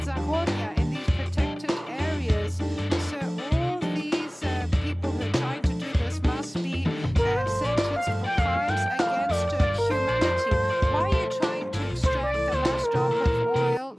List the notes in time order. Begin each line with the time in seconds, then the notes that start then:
Already playing: D#2
0.03 muted overdriven electric guitar stroke
0.15 F3 G3 D4, muted overdriven electric guitar stroke, open hi-hat
0.34 F2 G3 D4 F4 G4 D5
0.46 G2 G3 D4 F4 G4 D5, snare, clap, closed hi-hat
0.66 D#3
0.77 D#3 G3 D4, muted overdriven electric guitar stroke, kick, open hi-hat
0.95 F4 G4 D5
1.07 F2 F4 G4 D5, kick, closed hi-hat
1.26 muted overdriven electric guitar stroke, closed hi-hat
1.38 F3 G3 D4 F4 G4 D#5, kick, closed hi-hat
1.56 muted overdriven electric guitar stroke
1.68 G3 D4, muted overdriven electric guitar stroke, snare, clap, closed hi-hat
1.87 D#3, muted overdriven electric guitar stroke
1.98 F2 F3 G3 D4 F4 G4 D5, open hi-hat
2.17 E2, muted overdriven electric guitar stroke
2.28 F2 D#4 A4 D5, kick, closed hi-hat
2.47 muted overdriven electric guitar stroke
2.59 D#3 G3 A3 D4, muted overdriven electric guitar stroke, open hi-hat
2.78 G2 A3 D4 D#4 A4 D5, closed hi-hat
2.90 F2 A3 D4 D#4 A4 D5, snare, clap, closed hi-hat
3.20 F3 A3 D4, muted overdriven electric guitar stroke, open hi-hat
3.38 D#4 A4 D5
3.51 C3 D#4 A4 D5, kick, closed hi-hat
3.69 muted overdriven electric guitar stroke
3.81 D#3 F3 G3 A3 D4 D#4 A4 D#5, closed hi-hat
4.00 muted overdriven electric guitar stroke
4.12 A3 D4, muted overdriven electric guitar stroke, snare, clap, closed hi-hat
4.42 F2 D#3 G3 A3 D4 D#4 A4 D#5, open hi-hat
4.61 E2, muted overdriven electric guitar stroke
4.72 F2 D#4 A4 D5, kick, closed hi-hat
4.91 muted overdriven electric guitar stroke
5.03 D#3 G3 A3 D4, muted overdriven electric guitar stroke, open hi-hat
5.21 G2 A3 D4 D#4 A4 D5, closed hi-hat
5.33 C3 A3 D4 D#4 A4 D5, snare, clap, closed hi-hat
5.64 F3 A3 D4, muted overdriven electric guitar stroke, kick, open hi-hat
5.82 D#4 A4 D5
5.93 F2 D#4 A4 D5, kick, closed hi-hat
6.12 muted overdriven electric guitar stroke, closed hi-hat
6.24 D#3 G3 A3 D4 D#4 A4 D#5, kick, open hi-hat
6.44 muted overdriven electric guitar stroke
6.54 F3 A3 D4, muted overdriven electric guitar stroke, snare
6.73 F2, muted overdriven electric guitar stroke, high tom
6.85 D#3 G3 A3 D4 D#4 A4 D5, mid tom
7.04 F#1, muted overdriven electric guitar stroke, floor tom
7.15 G1 G2 F4 A#4 D5, kick, closed hi-hat
7.34 C5, muted overdriven electric guitar stroke
7.46 F3 A3, muted overdriven electric guitar stroke, open hi-hat
7.64 A#1 F4 A#4 D5, closed hi-hat
7.76 G1 F4 A#4 D5, snare, clap, closed hi-hat
7.96 F5
8.07 G2 A#2 F3 A3, muted overdriven electric guitar stroke, open hi-hat
8.25 F4 A#4 D5 G5
8.37 F2 F3 A3 F4 A#4 D5 F5, kick, closed hi-hat
8.56 G2, muted overdriven electric guitar stroke
8.68 G2 F3 A3 F4 A#4 E5 G5, closed hi-hat
8.86 muted overdriven electric guitar stroke
8.99 F3 A3 F5, muted overdriven electric guitar stroke, snare, clap, closed hi-hat
9.17 G2
9.29 F2 F3 A3 F4 A#4 D5 E5, open hi-hat
9.48 F#1, muted overdriven electric guitar stroke
9.60 G1 G2 F4 A#4 D5, kick, closed hi-hat
9.78 A#4, muted overdriven electric guitar stroke
9.90 F3 A3 C5, muted overdriven electric guitar stroke, open hi-hat
10.09 A#1 F4 A#4 D5, closed hi-hat
10.21 F2 F4 A#4 D5, snare, clap, closed hi-hat
10.50 G2 A#2 F3 A3, muted overdriven electric guitar stroke, kick, open hi-hat
10.70 F4 A#4 D5
10.81 G1 F3 A3 F4 A#4 D5, kick, closed hi-hat
10.99 G2, muted overdriven electric guitar stroke, closed hi-hat
11.12 F3 A3 F4 A#4 E5, kick, closed hi-hat
11.30 muted overdriven electric guitar stroke
11.42 F3 A3, muted overdriven electric guitar stroke, snare, clap, closed hi-hat
11.61 G2, muted overdriven electric guitar stroke
11.73 G1 F3 A3 F4 A#4 D5, open hi-hat
11.91 B1, muted overdriven electric guitar stroke
12.03 C2 A#3 E4 A4 C5, kick, closed hi-hat
12.22 D5, muted overdriven electric guitar stroke
12.34 E3 A3, muted overdriven electric guitar stroke, open hi-hat
12.52 D2 A#3 E4 A4 C5, closed hi-hat
12.63 C2 A#3 E4 A4, snare, clap, closed hi-hat
12.83 A#4
12.93 A#2 C3 D3 E3 A3, muted overdriven electric guitar stroke, open hi-hat
13.11 A#3 E4 A4 A#4
13.24 A#2 E3 A3 A#3 E4 A4, kick, closed hi-hat
13.43 muted overdriven electric guitar stroke
13.54 C3 E3 A3 A#3 E4 A#4, closed hi-hat
13.72 muted overdriven electric guitar stroke